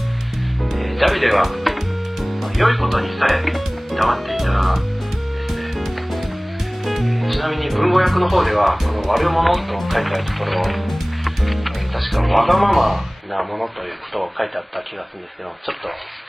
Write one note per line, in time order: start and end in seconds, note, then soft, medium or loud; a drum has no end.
0.00 0.33 A#1 medium
0.00 0.22 C#5 medium
0.21 ride soft
0.33 0.69 B1 medium
0.33 ride medium
0.59 1.06 A#2 medium
0.59 1.06 D#4 medium
0.59 1.06 G#4 medium
0.59 1.06 B4 medium
0.71 1.07 C#2 medium
0.71 0.92 G#3 medium
0.71 0.92 C#4 medium
0.71 0.93 F#4 medium
0.71 0.93 A#4 medium
0.71 ride medium
0.96 1.12 B4 medium
1.07 1.43 D#2 medium
1.07 1.33 G#4 medium
1.07 hi-hat pedal medium
1.07 ride medium
1.31 1.79 G#3 medium
1.31 1.79 C#4 medium
1.31 1.79 F#4 medium
1.31 1.79 A#4 medium
1.31 1.50 A#4 medium
1.31 snare soft
1.31 ride soft
1.44 1.66 F2 medium
1.44 hi-hat pedal medium
1.44 ride medium
1.49 1.72 B4 medium
1.68 1.86 G#4 medium
1.68 muted upright bass stroke soft
1.68 ride soft
1.81 2.17 F#2 medium
1.81 ride medium
1.85 2.20 A#4 loud
2.05 ride soft
2.17 2.54 G#2 medium
2.17 2.40 G#3 medium
2.17 2.40 C#4 medium
2.17 2.40 F#4 medium
2.17 2.40 A#4 medium
2.17 hi-hat pedal medium
2.17 ride medium
2.42 snare medium
2.42 ride soft
2.54 2.91 A#2 medium
2.54 snare soft
2.54 ride medium
2.79 3.26 G#3 medium
2.79 3.26 C#4 medium
2.79 3.27 F#4 medium
2.79 3.27 A#4 medium
2.79 kick medium
2.92 3.28 F#2 medium
2.92 3.16 A#4 medium
2.92 ride medium
3.17 3.33 G#4 medium
3.29 3.65 E2 medium
3.29 3.54 A#4 medium
3.29 ride medium
3.53 3.71 C#5 loud
3.53 snare medium
3.66 4.01 D#2 medium
3.66 3.89 B4 medium
3.66 hi-hat pedal medium
3.66 ride medium
3.89 4.37 F#3 medium
3.89 4.37 B3 medium
3.89 4.37 E4 medium
3.89 4.38 G#4 medium
3.89 4.07 C#5 loud
3.89 ride soft
4.02 4.38 C#2 medium
4.02 4.28 D#5 loud
4.02 ride medium
4.28 4.44 E5 loud
4.39 4.75 B1 medium
4.39 4.61 G#3 medium
4.39 4.61 C#4 medium
4.39 4.61 F#4 medium
4.39 4.62 A#4 medium
4.39 4.67 C#5 medium
4.39 hi-hat pedal medium
4.39 ride medium
4.63 4.82 A#4 medium
4.63 snare soft
4.63 ride soft
4.76 5.12 G#1 loud
4.76 ride medium
4.81 5.01 B4 loud
5.00 5.17 G#4 medium
5.00 snare soft
5.12 5.48 C#2 medium
5.12 5.75 A#4 loud
5.12 ride medium
5.49 5.85 D#2 loud
5.49 snare soft
5.49 hi-hat pedal medium
5.49 ride medium
5.72 5.86 G#3 medium
5.72 5.86 C#4 medium
5.72 5.86 F#4 medium
5.72 5.91 G#4 medium
5.72 5.86 A#4 medium
5.72 kick medium
5.72 ride soft
5.86 6.22 E2 loud
5.86 ride medium
5.90 6.11 F#4 medium
6.10 6.22 F#3 medium
6.10 6.22 B3 medium
6.10 6.28 E4 loud
6.10 6.23 E4 medium
6.10 6.23 G#4 medium
6.10 snare medium
6.23 6.59 F#2 medium
6.23 ride medium
6.27 6.50 D#4 medium
6.49 6.64 E4 medium
6.59 6.96 G#2 medium
6.59 6.85 F#4 medium
6.59 hi-hat pedal medium
6.59 ride medium
6.72 snare soft
6.83 6.96 A#3 medium
6.83 6.96 D#4 medium
6.83 6.96 G#4 medium
6.83 7.03 G#4 loud
6.83 6.96 B4 medium
6.83 snare soft
6.83 ride medium
6.96 7.33 A#2 medium
6.96 ride medium
7.01 7.22 F#4 medium
7.21 7.32 A#3 medium
7.21 7.33 D#4 medium
7.21 7.33 G#4 medium
7.21 7.39 G#4 loud
7.21 7.33 C5 medium
7.33 7.69 C3 medium
7.33 ride medium
7.37 7.72 A#4 loud
7.57 kick medium
7.70 8.06 G#2 medium
7.70 7.92 A#3 medium
7.70 7.93 D#4 medium
7.70 7.93 G#4 medium
7.70 7.93 C5 medium
7.70 hi-hat pedal medium
7.70 mid tom medium
7.82 mid tom medium
7.94 mid tom loud
8.06 8.43 F#2 loud
8.06 snare medium
8.06 hi-hat pedal medium
8.30 kick medium
8.30 crash medium
8.43 8.79 F2 medium
8.43 snare soft
8.67 kick medium
8.67 ride soft
8.80 9.03 D2 medium
8.80 9.02 A#3 medium
8.80 9.03 D#4 medium
8.80 9.03 G#4 medium
8.80 9.03 C5 medium
8.80 snare soft
8.80 hi-hat pedal medium
8.80 ride medium
9.04 muted upright bass stroke soft
9.04 kick medium
9.04 ride soft
9.17 9.53 E2 medium
9.17 9.40 D#3 medium
9.17 snare soft
9.17 ride medium
9.41 9.57 F3 medium
9.41 kick medium
9.54 9.90 F2 medium
9.54 9.79 G3 loud
9.54 ride medium
9.79 9.95 F3 loud
9.79 snare soft
9.91 10.27 G2 medium
9.91 10.16 D#3 medium
9.91 10.13 G#3 medium
9.91 10.13 D4 medium
9.91 10.13 G4 medium
9.91 10.13 A#4 medium
9.91 hi-hat pedal medium
9.91 ride medium
10.15 10.31 D3 medium
10.15 ride medium
10.28 10.63 G#2 medium
10.28 10.54 D#3 medium
10.28 ride medium
10.53 10.69 F3 medium
10.64 11.00 F2 medium
10.64 10.89 G3 loud
10.64 10.87 G#3 medium
10.64 10.87 D4 medium
10.64 10.87 G4 medium
10.64 10.87 A#4 medium
10.64 ride medium
10.88 10.97 D#3 medium
10.88 snare medium
11.00 11.37 D#2 medium
11.00 hi-hat pedal medium
11.00 ride medium
11.24 kick soft
11.24 ride medium
11.37 11.74 D2 loud
11.37 11.64 G#3 medium
11.37 11.60 A#3 medium
11.37 11.60 D#4 medium
11.37 11.61 G#4 medium
11.37 11.61 C5 medium
11.37 ride medium
11.63 11.99 F3 medium
11.74 12.11 C2 medium
11.74 ride medium
11.99 kick medium
12.12 12.34 A#1 medium
12.12 12.68 A#3 medium
12.12 12.68 D#4 medium
12.12 12.69 G#4 medium
12.12 12.69 C5 medium
12.12 hi-hat pedal medium
12.12 mid tom medium
12.25 mid tom medium
12.35 muted upright bass stroke soft
12.35 mid tom loud
12.49 12.84 G#1 medium
12.49 12.72 G#3 loud
12.49 snare medium
12.73 13.07 F3 medium
12.73 kick medium
12.73 crash medium
12.86 13.08 C2 medium
13.10 muted upright bass stroke soft